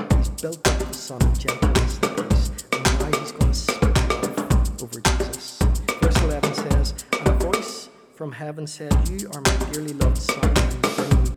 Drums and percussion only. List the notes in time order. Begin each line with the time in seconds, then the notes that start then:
0.10 kick, low conga, shaker
0.25 shaker
0.38 shaker
0.52 shaker
0.66 kick, clap, high bongo, shaker
0.80 high bongo, shaker
0.93 shaker
1.07 shaker
1.21 kick, low conga, shaker
1.35 shaker
1.48 cross-stick, shaker
1.62 kick, low bongo, shaker
1.76 kick, clap, high bongo, low conga, shaker
1.90 shaker
2.03 cross-stick, high bongo, low bongo, shaker
2.18 low bongo, shaker
2.30 kick, low conga, shaker
2.45 shaker
2.59 shaker
2.73 cross-stick, shaker
2.85 kick, clap, high bongo, shaker
3.00 high bongo, shaker
3.13 cross-stick, shaker
3.28 shaker
3.41 kick, low conga, shaker
3.55 shaker
3.68 cross-stick, shaker
3.82 kick, low bongo, shaker
3.96 kick, clap, high bongo, low conga, shaker
4.10 cross-stick, shaker
4.23 high bongo, low bongo, shaker
4.37 low bongo, shaker
4.50 kick, low conga, shaker
4.65 shaker
4.79 shaker
4.93 shaker
5.05 kick, clap, high bongo, shaker
5.20 high bongo, shaker
5.33 shaker
5.48 shaker
5.61 kick, low conga, shaker
5.75 shaker
5.88 cross-stick, shaker
6.02 kick, low bongo, shaker
6.16 kick, clap, high bongo, low conga, shaker
6.30 shaker
6.43 cross-stick, high bongo, low bongo, shaker
6.58 low bongo, shaker
6.70 kick, low conga, shaker
6.85 shaker
6.99 shaker
7.13 cross-stick, shaker
7.26 kick, high bongo, shaker
7.40 high bongo, shaker
7.54 cross-stick, shaker
7.68 shaker
8.91 kick, low conga, shaker
9.06 shaker
9.19 shaker
9.33 shaker
9.46 kick, clap, high bongo, shaker
9.60 high bongo, shaker
9.74 shaker
9.88 shaker
10.01 kick, low conga, shaker
10.16 shaker
10.29 cross-stick, shaker
10.43 kick, low bongo, shaker
10.56 kick, clap, high bongo, low conga, shaker
10.71 shaker
10.84 cross-stick, open hi-hat, low bongo, shaker
10.98 low bongo, shaker
11.11 kick, low conga, shaker
11.26 shaker